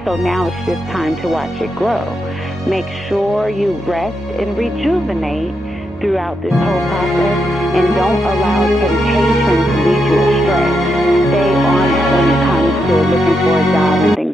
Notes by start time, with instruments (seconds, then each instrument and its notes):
Already playing: harp C#3 A#3 C#4 G#4, viola section A#3
0.07 double bass section F#1, cello section F#2, harp F#2, viola section C#4, violin section F#4 C#5 A#5
0.45 harp A#3, violin section G#5
0.84 harp F#4, violin section F#5
1.61 harp C#3, violin section C#5
2.03 harp A#3
2.41 harp F#4, violin section D#5
3.24 double bass section C#2, cello section C#2, harp C#3, viola section G#3 D#4, violin section F4 C#5
3.67 harp G#3
4.08 cello section C#2, harp F4
4.48 harp D#4
5.29 cello section D#2, harp G#3
5.70 cello section F2, harp F4
6.10 harp D#4
6.50 double bass section C#2, timpani C#3, harp C#3, cello section F3, french horn section G#3 G#4, clarinet A#3, viola section F4, flute section F5, violin section G#5 C#6
6.90 clarinet G#3
7.30 clarinet A#3, harp G#4
7.71 cello section F#3, viola section F#4, flute section F#5
7.90 cello section A#3, viola section A#4, flute section A#5
8.09 cello section G#3, harp G#3, clarinet G#3, viola section G#4, flute section G#5
8.50 clarinet C4
8.89 cello section A#3, clarinet C#4, harp G#4, viola section A#4, flute section A#5
9.28 harp C#4, clarinet D#4
9.66 harp C#3, timpani C#3, cello section G#3, french horn section A#3, clarinet F4, viola section G#4, flute section G#5, violin section A#5
10.06 harp A#3
10.45 cello section F3, clarinet C#4, viola section F4, harp G#4, flute section F5
10.84 clarinet G#3, harp C#4
11.24 harp C#3, cello section C#3, clarinet A#3, viola section C#4, flute section C#5
11.64 clarinet G#3, harp A#3
12.03 clarinet A#3
12.43 clarinet G#3
12.82 double bass section F#1, harp F#2, cello section F#3, clarinet A#3, french horn section F#4, viola section F#4, flute section F#5, violin section F#5 C#6
13.23 harp A#3
13.61 clarinet D#4, harp F#4
14.01 cello section G#3, harp C#4, viola section G#4, flute section G#5